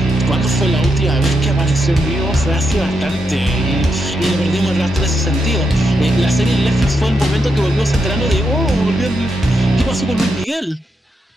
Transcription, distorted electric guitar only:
0.00 0.83 B1 loud
0.84 1.96 C#2 loud
1.97 2.33 B1 loud
2.35 2.71 D2 loud
2.72 3.45 F#2 loud
3.46 3.83 B1 loud
3.84 4.95 F#2 loud
4.97 5.70 D2 medium
5.70 6.81 B1 loud
6.82 7.93 C#2 loud
7.95 8.30 B1 loud
8.31 8.67 D2 loud
8.69 9.42 F#2 loud
9.44 9.80 B1 loud
9.81 10.44 F#2 loud

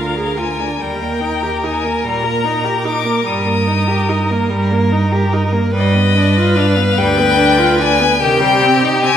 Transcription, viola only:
0.00 0.18 F4 soft
0.16 0.40 G#4 medium
0.39 0.62 F4 soft
0.60 0.79 D4 soft
0.80 1.02 G3 medium
1.01 1.22 A#3 medium
1.20 1.44 D#4 soft
1.43 1.65 G4 medium
1.64 1.86 D#4 medium
1.85 2.05 A#3 medium
2.04 2.25 G3 medium
2.24 2.47 A#3 medium
2.45 2.66 D#4 medium
2.65 2.86 G4 medium
2.85 3.06 D#4 medium
3.05 3.24 A#3 medium
3.25 3.47 G3 medium
3.45 3.69 A#3 medium
3.67 3.89 D#4 medium
3.88 4.11 G4 medium
4.09 4.32 D#4 medium
4.31 4.51 A#3 medium
4.50 4.73 G3 medium
4.71 4.94 A#3 medium
4.92 5.14 D#4 medium
5.12 5.35 G4 medium
5.33 5.54 D#4 medium
5.52 5.73 A#3 medium
5.74 5.96 G3 medium
5.94 6.17 B3 medium
6.16 6.38 D4 medium
6.37 6.58 F4 medium
6.56 6.78 D4 medium
6.76 7.00 B3 medium
6.98 7.19 G3 medium
7.18 7.39 B3 medium
7.37 7.60 D4 medium
7.58 7.82 F4 medium
7.80 8.01 D4 medium
8.00 8.21 B3 medium
8.22 8.42 D#3 medium
8.40 8.64 G3 medium
8.62 8.84 C4 medium
8.83 9.05 D#4 medium
9.04 9.17 C4 medium

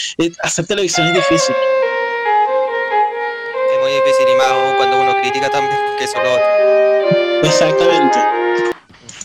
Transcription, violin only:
0.94 1.18 F5 medium
1.17 1.41 C#5 medium
1.39 1.84 C5 medium
1.82 2.27 A#4 medium
2.25 2.47 G#4 medium
2.48 2.69 C5 medium
2.70 2.91 A#4 medium
2.91 2.99 G#4 medium
3.13 3.56 A#4 medium
3.56 4.44 C5 medium
4.42 5.31 G4 medium
5.29 6.15 G#4 medium
6.16 7.01 D#5 medium
7.03 7.45 D5 medium
7.46 7.90 C5 medium
7.89 8.32 G#4 medium
8.33 8.72 A#4 medium

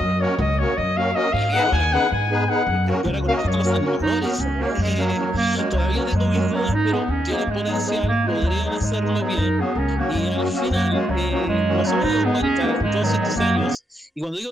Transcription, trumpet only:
0.00 0.22 D#5 loud
0.21 0.40 C#5 medium
0.40 0.60 D#5 medium
0.59 0.79 C#5 medium
0.77 0.98 D#5 medium
0.97 1.17 F5 medium
1.15 1.34 D#5 loud
1.32 1.54 F5 loud
1.53 1.72 F#5 loud
1.73 1.95 G#5 loud
1.93 2.11 F#5 loud
2.13 2.50 G#5 medium
2.49 2.87 F#5 loud
3.28 3.32 F5 loud
3.37 3.49 D#5 medium
3.48 4.02 C#5 medium
8.66 8.82 D#4 medium
8.82 9.21 D#4 medium
9.21 9.41 D#4 medium
9.39 9.60 A#4 medium
9.58 9.78 G#4 medium
9.77 9.98 A#4 medium
9.96 10.17 F#4 medium
10.15 10.35 C#4 medium
10.71 10.93 F#4 medium
10.92 11.10 F4 medium
11.09 11.30 C#4 medium
11.30 11.46 D#4 medium
11.47 11.87 C#4 medium
11.85 12.05 D#4 medium
12.04 12.25 B4 medium
12.23 12.42 G#4 medium
12.42 12.64 G#4 medium
12.63 12.81 F#4 medium
12.83 13.02 D#4 medium
13.02 13.35 D#4 medium
13.36 13.58 F#4 medium
13.57 13.73 G#4 medium

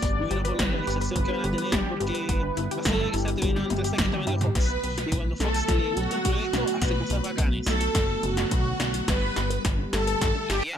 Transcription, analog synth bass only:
0.02 0.25 G1 loud
0.31 0.53 G1 medium
0.59 0.81 G1 loud
0.88 1.10 G1 medium
1.16 1.27 G1 loud
1.44 1.55 G1 medium
1.72 1.83 G1 medium
2.01 2.12 G1 medium
2.29 2.51 G1 medium
2.57 2.68 G1 medium
2.85 3.07 G1 loud
3.14 3.36 G1 medium
3.42 3.64 G1 loud
3.71 3.93 G1 medium
3.99 4.10 G1 medium
4.27 4.49 G2 medium
4.55 4.77 B1 loud
4.84 5.06 B1 medium
5.12 5.34 B1 loud
5.40 5.62 B1 medium
5.68 5.80 B1 loud
5.97 6.08 B1 medium
6.25 6.36 B1 medium
6.53 6.64 B1 medium
6.82 7.04 B1 medium
7.10 7.21 B1 medium
7.38 7.60 B1 loud
7.67 7.89 B1 medium
7.95 8.17 F#1 medium
8.23 8.45 F#1 medium
8.52 8.74 B1 loud
8.80 9.02 B1 medium
9.08 9.30 G1 loud
9.37 9.59 G1 medium
9.65 9.87 G1 loud
9.93 10.15 G1 medium
10.21 10.32 G1 medium
10.50 10.61 G1 medium

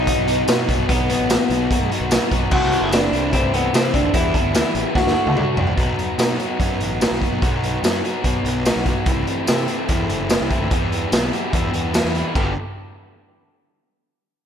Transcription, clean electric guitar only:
0.00 0.85 D#4 loud
0.89 1.08 B3 medium
1.10 1.87 B3 medium
2.53 2.83 F#4 loud
2.84 2.93 E4 loud
2.93 3.33 D4 loud
3.33 3.52 C4 loud
3.55 3.74 B3 medium
3.75 3.94 C4 loud
3.94 4.14 D4 loud
4.14 4.98 E4 loud
4.95 5.53 F#4 medium

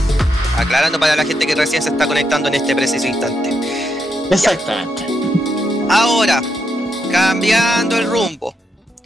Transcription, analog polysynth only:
1.17 1.52 A#3 medium
1.17 1.52 C#4 medium
1.17 1.52 F4 medium
1.17 1.53 G#4 medium
1.55 1.88 A#3 medium
1.55 1.88 C#4 medium
1.55 1.88 F4 medium
1.55 1.89 A#4 medium
1.90 3.10 A#3 medium
1.90 3.10 C#4 medium
1.90 3.10 F4 medium
1.90 3.11 G#4 medium
3.12 3.47 A#3 medium
3.12 3.47 C#4 medium
3.12 3.48 F4 medium
3.12 3.48 G#4 medium
3.50 3.62 A#3 medium
3.50 3.62 C#4 medium
3.50 3.63 F4 medium
3.50 3.63 G#4 medium
5.08 5.42 G#3 medium
5.08 5.43 B3 medium
5.08 5.43 D#4 medium
5.08 5.43 F#4 medium
5.45 5.78 G#3 medium
5.45 5.78 B3 medium
5.45 5.79 D#4 medium
5.45 5.79 G#4 loud
5.81 6.28 G#3 medium
5.81 6.29 B3 medium
5.81 6.29 D#4 medium
5.81 6.29 F4 medium
7.03 7.37 F#3 medium
7.03 7.38 A3 medium
7.03 7.38 C#4 medium
7.03 7.38 E4 medium
7.40 7.52 F#3 medium
7.40 7.53 A3 medium
7.40 7.53 C#4 medium
7.40 7.53 E4 medium
7.76 7.97 F#3 medium
7.76 7.97 A3 medium
7.76 7.97 C#4 medium
7.76 7.98 E4 loud
8.00 8.22 F#3 medium
8.00 8.22 A3 medium
8.00 8.23 C#4 medium
8.00 8.23 E4 medium

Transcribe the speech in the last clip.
Aclarando para la gente que recién se está conectando en este preciso instante. Exactamente. Ahora, cambiando el rumbo.